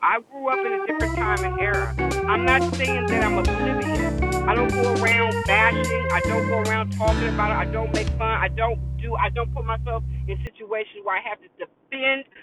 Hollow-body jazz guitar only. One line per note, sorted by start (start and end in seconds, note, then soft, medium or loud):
1.98 2.10 E3 soft
1.98 2.10 A#3 soft
1.98 2.10 C#4 medium
3.08 3.56 G#3 medium
3.08 3.56 C4 medium
3.08 3.57 D4 medium
3.59 3.80 G#3 soft
3.59 3.80 C4 medium
3.59 3.80 D4 medium
3.95 4.51 E3 medium
3.95 4.51 A3 medium
3.95 4.52 D4 medium
4.56 4.68 E3 medium
4.56 4.68 A3 medium
4.56 4.69 D4 medium
5.71 5.84 E3 medium
5.71 5.84 A3 medium
5.71 5.84 D4 medium
6.25 6.48 E3 soft
6.25 6.48 A3 soft
6.25 6.49 D4 medium
7.05 10.47 E3 medium
7.11 10.47 A3 medium
7.17 10.47 D4 medium